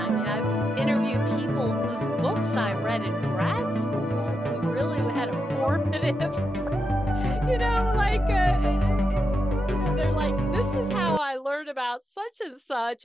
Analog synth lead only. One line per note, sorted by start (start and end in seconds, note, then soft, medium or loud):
0.00 0.11 D5 loud
0.09 0.80 B4 loud
0.79 1.13 C#5 loud
1.14 4.59 D5 loud
4.63 5.34 B4 loud
5.32 5.62 C#5 loud
5.60 5.69 E5 medium
5.67 6.74 D5 loud
6.72 7.06 G5 loud
7.07 8.13 F#5 loud
8.12 8.46 E5 loud
8.47 9.18 D5 loud
9.16 9.51 C#5 loud
9.52 10.23 B4 loud
10.21 10.91 C#5 loud
10.91 11.17 B4 medium